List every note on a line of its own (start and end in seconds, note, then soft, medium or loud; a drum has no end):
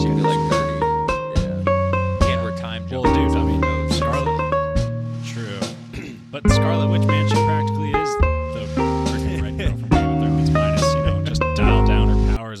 0.00 1.04 D#2 medium
0.00 3.03 D#3 soft
0.00 3.06 G#3 soft
0.00 3.05 C#4 soft
0.00 3.06 F#4 soft
0.00 0.20 A#4 medium
0.24 0.52 A#4 medium
0.51 0.80 C#5 medium
0.51 snare soft
0.51 hi-hat pedal soft
0.82 1.08 A#4 medium
1.08 1.61 C5 medium
1.08 muted upright bass stroke soft
1.08 snare soft
1.35 2.17 F#2 medium
1.35 brush sweep soft
1.35 snare soft
1.67 1.93 C#5 medium
1.93 2.21 C5 medium
2.20 3.01 F2 medium
2.20 2.88 C#5 medium
2.20 snare soft
2.20 hi-hat pedal soft
3.04 4.72 D#2 medium
3.04 6.47 D#3 soft
3.04 6.48 C#4 soft
3.04 6.49 G4 soft
3.04 3.62 A#4 medium
3.04 brush sweep soft
3.04 snare soft
3.63 4.00 C5 medium
3.91 snare soft
3.91 hi-hat pedal soft
4.02 4.13 C#5 soft
4.13 4.25 C5 soft
4.26 4.37 A#4 soft
4.39 4.50 C5 soft
4.52 6.18 C#5 medium
4.75 6.43 A#2 medium
4.75 brush sweep soft
4.75 snare soft
5.62 snare soft
5.62 hi-hat pedal soft
6.45 7.88 G#2 medium
6.45 9.89 G#3 soft
6.45 brush sweep soft
6.49 8.76 C4 soft
6.49 7.09 D5 medium
6.56 7.09 A#4 soft
7.09 7.29 C5 medium
7.31 7.35 A4 soft
7.31 snare soft
7.31 hi-hat pedal soft
7.36 7.89 A#4 medium
7.93 8.21 G#4 medium
7.93 muted upright bass stroke soft
8.20 9.59 D#2 medium
8.20 8.79 C5 medium
8.20 brush sweep soft
8.77 9.90 C4 soft
8.77 9.91 G4 soft
8.77 9.92 A#4 soft
9.06 snare soft
9.06 hi-hat pedal soft
9.65 9.90 A#2 medium
9.91 11.00 D#2 medium
9.91 11.60 D#3 soft
9.91 11.61 C#4 soft
9.91 11.61 F#4 soft
9.91 9.95 A#4 soft
9.91 10.52 F5 medium
9.91 brush sweep soft
9.91 snare soft
10.55 10.80 D#5 medium
10.77 snare soft
10.77 hi-hat pedal soft
10.82 11.38 C#5 medium
11.05 11.31 F#2 soft
11.32 11.58 D#2 medium
11.41 11.63 C5 medium
11.59 12.37 G#1 medium
11.59 12.37 G#3 soft
11.59 brush sweep soft
11.63 12.37 C4 soft
11.63 12.37 F#4 soft
11.70 12.37 A#4 soft